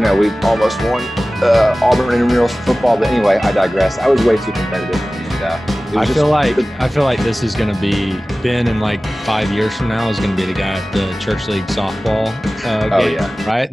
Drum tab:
CC |----------------|----------------|----------------|----------------|
HH |x-x-x-x-x-x-x-x-|x-x-x-x-x-x-x-x-|x-x-x-x-x-x-x-x-|x-x-x-x-x-x-x-x-|
SD |----o--o--o-o---|----o-----o-o---|----o-----o-o---|----o--o----o---|
T2 |----------------|----------------|----------------|----------------|
FT |----------------|----------------|----------------|----------------|
BD |o---o---o---o---|o---o---o---o---|o---o---o---o---|o---o---o---o---|

CC |----------------|----------------|x---------------|----------------|
HH |x-x-x-x-x-x-x-x-|x-x-x-x---------|--x---x---x---x-|--x---x---x---x-|
SD |----o------oo---|----o---o-------|----o-------o-o-|----o--o----o-o-|
T2 |----------------|------------o---|----------------|----------------|
FT |----------------|--------------o-|----------------|----------------|
BD |o---o---o---o---|o---o---o---o---|o---o---o---o---|o---o---o---o---|

CC |----------------|
HH |--x---x---x---x-|
SD |----o-------o-o-|
T2 |----------------|
FT |----------------|
BD |o---o---o---o---|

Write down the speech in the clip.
no, we almost won uh, Auburn intramurals for football. But anyway, I digress. I was way too competitive, and uh, I feel like I feel like this is going to be Ben in like five years from now is going to be the guy at the church league softball. Uh, oh game, yeah, right.